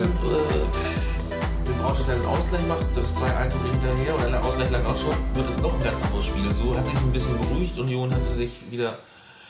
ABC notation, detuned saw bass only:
X:1
M:4/4
L:1/16
Q:1/4=130
K:Em
V:1 name="Detuned saw bass" clef=bass
E,,3 E,,3 E,,2 z3 E,,3 E,,2 | E,,3 E,,3 E,,2 E,,3 E,,3 E,,2 | C,,3 C,,3 C,,2 z3 C,,3 C,,2 | z3 C,,3 C,,2 C,,3 C,,3 C,,2 |
E,, z4 z E,,2 z8 |]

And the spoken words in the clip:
Äh, wenn Braunschweig dann den Ausgleich macht, das 2-1 wirklich hinterher oder der Ausgleich lang auch schon, wird es noch ein ganz anderes Spiel. So hat sich ein bisschen beruhigt. Union hatte sich wieder